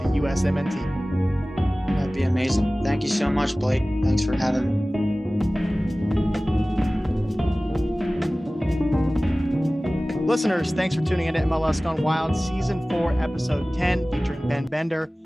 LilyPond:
<<
  \new Staff \with { instrumentName = "Analog synth pad" } { \time 4/4 \key aes \dorian \tempo 4 = 98 <bes' aes'' bes'' des'''>1 | r1 | r1 | r1 |
r1 | r1 | }
  \new Staff \with { instrumentName = "Clean electric guitar" } { \time 4/4 \key aes \dorian r2 r8 ges'4. | f'2 ees'4 des'4 | ees'4 ees'4 aes'8 ges'4. | f'2 ees'4 des'4 |
ees'4 ges'4 ges'4 r8 bes'16 aes'16 | fis'4 b'4 b'4 aes'4 | }
  \new Staff \with { instrumentName = "Synth arpeggio sound" } { \time 4/4 \key aes \dorian ees'8 f'8 ees'16 des'16 ces'16 des'8 ees'16 ees'8 des'8 ces'16 des'16 | ees'8 f'8 ees'16 des'16 ces'16 des'8 ees'16 ees'8 des'8 ces'16 des'16 | ees'8 f'8 ees'16 des'16 ces'16 des'8 ees'16 ees'8 des'8 ces'16 des'16 | ees'8 f'8 ees'16 des'16 ces'16 des'8 ees'16 ees'8 des'8 ces'16 des'16 |
ees'8 f'8 ees'16 des'16 ces'16 des'8 ees'16 ees'8 des'8 ces'16 des'16 | dis'8 f''8 dis'16 des'16 b16 des'8 dis'16 dis'8 des'8 b16 des'16 | }
  \new Staff \with { instrumentName = "Synth keys" } { \time 4/4 \key aes \dorian <ges bes des' ges'>1 | <aes ces' ees' aes'>1 | <aes ces' ees' aes'>1 | <ges bes ees' f'>1 |
<ges bes ees' ges'>1 | <fis b dis' fis'>1 | }
  \new Staff \with { instrumentName = "Analog synth bass" } { \clef bass \time 4/4 \key aes \dorian ges,,16 r16 ges,16 r8 ges,,16 r16 ges,16 ges,,16 r16 ges,16 r16 ges,,16 r16 ges,16 r16 | aes,,16 r16 aes,16 r8 aes,,16 r16 aes,16 aes,,16 r16 aes,16 r16 aes,,16 r16 aes,16 r16 | aes,,16 r16 aes,16 r8 aes,,16 r16 aes,16 aes,,16 r16 aes,16 r16 aes,,16 r16 aes,16 r16 | ees,16 r16 ees16 r8 ees,16 r16 ees16 ees,16 r16 ees16 r16 ees,16 r16 ees16 r16 |
ees,16 r16 ees16 r8 ees,16 r16 ees16 ees,16 r16 ees16 r16 ees,16 r16 ees16 r16 | b,,16 r16 b,16 r8 b,,16 r16 b,16 b,,16 r16 b,16 r16 b,,16 r16 b,16 r16 | }
  \new DrumStaff \with { instrumentName = "Drums" } \drummode { \time 4/4 bd4 sn4 r8 bd8 sn4 | bd4 sn4 bd8 bd8 sn4 | r4 sn4 r8 bd8 sn4 | bd4 sn4 bd8 bd8 sn4 |
r4 sn4 r8 bd8 sn4 | bd4 sn4 bd8 bd8 sn4 | }
>>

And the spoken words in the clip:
the USMNT. That'd be amazing. Thank you so much, Blake. Thanks for having me. Listeners, thanks for tuning in to MLS Gone Wild Season 4, Episode 10, featuring Ben Bender.